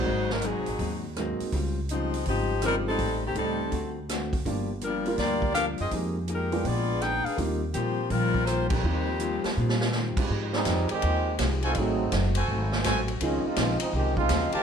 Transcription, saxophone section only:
X:1
M:4/4
L:1/8
Q:"Swing" 1/4=164
K:Fdor
V:1 name="Saxophone section"
[A,E_Gc] [_G,CEB] [G,CEA]3 z3 | z2 [F,A,CE]2 [F,CEG]2 [G,CEB] [G,CE=A]- | [G,CE=A] [E,=A,CG] [G,CEA]3 z3 | z2 [G,DFB]2 [B,FGd]2 [DGBf] [CFAe] |
z2 [A,EGB]2 [_CFAd]2 [EA_cg] [DAcf] | z2 [F,B,CG]2 [G,CFB]2 [B,FGc] [F,B,CG]- | [F,B,CG]6 z2 | z8 |
z8 | z8 |]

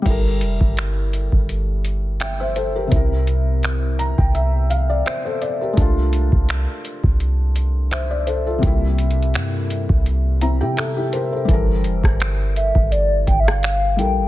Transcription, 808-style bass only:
X:1
M:4/4
L:1/16
Q:"Swing 16ths" 1/4=84
K:Gdor
V:1 name="808-style bass" clef=bass
G,,,2 F,,, G,,,4 G,,,8- G,,, | C,,6- C,, C,,4- C,, z4 | C,,3 C,,2 z2 C,,8- C,, | C,,4 G,,3 C,,4 C,4- C, |
G,,,2 F,,, G,,,4 G,,,3 G,,,4 B,,, G,,, |]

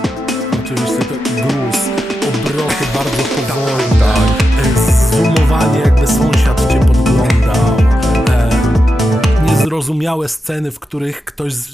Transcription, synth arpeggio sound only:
X:1
M:4/4
L:1/16
Q:1/4=124
K:Ador
V:1 name="Synth arpeggio sound"
A E A, C A, A, A E A, C A, A, A E A, C | A, A, A E A, C A, A, A E A, C A, A, A E | [A,A] [A,A] [A,A] [G,G] [A,A] [Ee] [A,A] [A,A] [A,A] [G,G] [A,A] [Ee] [A,A] [A,A] [A,A] [G,G] | [A,A] [Ee] [A,A] [A,A] [A,A] [G,G] [A,A] [Ee] [A,A] [A,A] [A,A] [G,G] [A,A] [Ee] [A,A] [A,A] |
[A,A] [G,G] [A,A] [Ee] [A,A] [A,A] [A,A] [G,G] [A,A] [Ee] [A,A] [A,A] [A,A] [G,G] [A,A] [Ee] |]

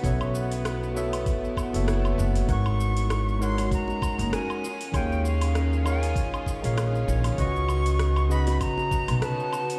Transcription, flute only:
X:1
M:4/4
L:1/8
Q:"Swing 16ths" 1/4=98
K:Db
V:1 name="Flute"
z8 | d'3 c' b2 a2 | =g f2 a2 z3 | d'3 _c' b2 =a2 |]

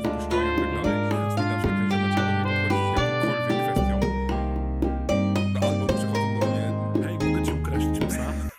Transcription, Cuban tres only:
X:1
M:4/4
L:1/8
Q:1/4=113
K:Cm
V:1 name="Cuban tres"
d F2 d2 f2 G | D2 G D2 G d B | z3 d e d c B | c3 A3 z2 |]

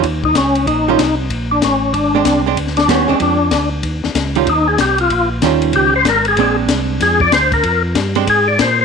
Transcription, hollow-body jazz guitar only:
X:1
M:4/4
L:1/8
Q:"Swing" 1/4=189
K:Bbmix
V:1 name="Hollow-body jazz guitar"
z4 z [E,G,_DF] z2 | z4 z [A,CD]2 [A,CD] | z2 [G,_C_D] [A,=C=D]2 z3 | z3 [E,G,_DF] z4 |
z2 [E,G,_DF]3 z3 | [A,CD]4- [A,CD] z3 | z3 [A,CD] z4 |]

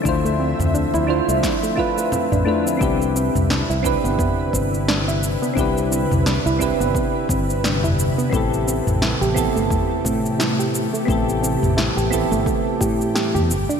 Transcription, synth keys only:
X:1
M:4/4
L:1/8
Q:"Swing 16ths" 1/4=87
K:C
V:1 name="Synth keys"
[A,DEFc]3 [A,DEFc] z [A,DEFB]2 [A,DEFB] | [CDEGB]3 [CDEGB] z4 | [CDEGB]3 [CDEGB] z4 | [B,CEGA]3 [B,CEGA] z4 |
[B,CEGA]3 [B,CEGA] z4 |]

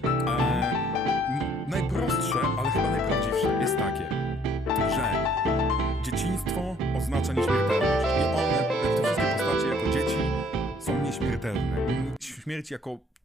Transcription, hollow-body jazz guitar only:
X:1
M:4/4
L:1/16
Q:"Swing" 1/4=177
K:C
V:1 name="Hollow-body jazz guitar"
[C,E,A,EG]2 z2 [C,E,A,EG] z3 [C,E,A,EG]2 z2 [C,E,A,EG] z3 | [D,F,CDA]2 z2 [D,F,CDA] z3 [D,F,CDA]2 z2 [D,F,CDA] z3 | [G,B,EG]2 z2 [G,B,EG] z3 [G,B,EG]2 z2 [G,B,EG] z3 | [C,E,A,EG]2 z2 [C,E,A,EG] z3 [C,E,A,EG]2 z2 [C,E,A,EG] z3 |
[C,E,A,EG]2 z2 [C,E,A,EG] z3 [C,E,A,EG]2 z2 [C,E,A,EG] z3 | [C,E,A,EG]2 z2 [C,E,A,EG] z3 [C,E,A,EG]2 z2 [C,E,A,EG] z3 | [C,E,A,EG]2 z2 [C,E,A,EG] z3 [C,E,A,EG]2 z2 [C,E,A,EG] z3 | [C,E,A,EG]2 z2 [C,E,A,EG] z3 [C,E,A,EG]2 z2 [C,E,A,EG] z3 |
[D,F,_B,DG]2 z2 [D,F,B,DG] z3 [C,E,A,EG]2 z2 [C,E,A,EG] z3 |]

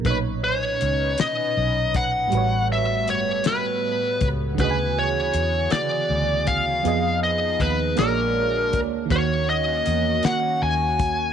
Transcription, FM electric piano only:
X:1
M:6/8
L:1/8
Q:3/8=53
K:B
V:1 name="FM electric piano"
[A,,B,,Dc]6 | [=A,,=G,FBc]6 | [C,=D,FG^dg]6 | [=F,_C_A_e]3 [^A,^FG^c=d]3 |
[D,A,Fc]6 |]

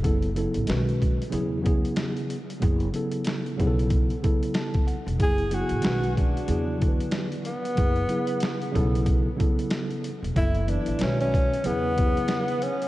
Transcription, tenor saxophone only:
X:1
M:4/4
L:1/16
Q:"Swing 16ths" 1/4=93
K:Bdor
V:1 name="Tenor saxophone"
z16 | z16 | G2 F4 D6 z2 B,2- | B,6 z8 z2 |
E2 D2 C C3 B,6 C2 |]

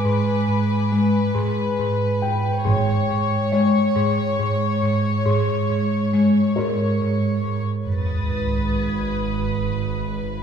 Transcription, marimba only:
X:1
M:3/4
L:1/8
Q:1/4=69
K:G#m
V:1 name="Marimba" clef=bass
G,, G,, G, G,, G,, G,, | G,, G,, G, G,, G,, G,, | G,, G,, G, G,, G,, G,, | z6 |]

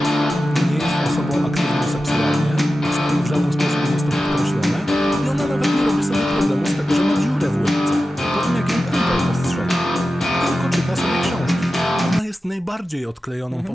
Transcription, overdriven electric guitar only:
X:1
M:4/4
L:1/8
Q:1/4=118
K:Dm
V:1 name="Overdriven electric guitar" clef=bass
[D,F,A,] [D,F,] [D,F,] [D,F,A,] [D,F,] [D,F,] [D,F,A,] [D,F,] | [D,F,A,] [D,F,] [D,F,] [D,F,A,] [D,F,] [D,F,] [D,F,A,] [D,F,] | [G,,D,G,] [G,,D,] [G,,D,] [G,,D,G,] [G,,D,] [G,,D,] [G,,D,G,] [G,,D,] | [G,,D,G,] [G,,D,] [G,,D,] [G,,D,G,] [G,,D,] [G,,D,] [G,,D,G,] [G,,D,] |
[F,,C,F,] [F,,C,] [F,,C,] [F,,C,F,] [F,,C,] [F,,C,] [F,,C,F,] [F,,C,] | [F,,C,F,] [F,,C,] [F,,C,] [F,,C,F,] [F,,C,] [F,,C,] [F,,C,F,] [F,,C,] |]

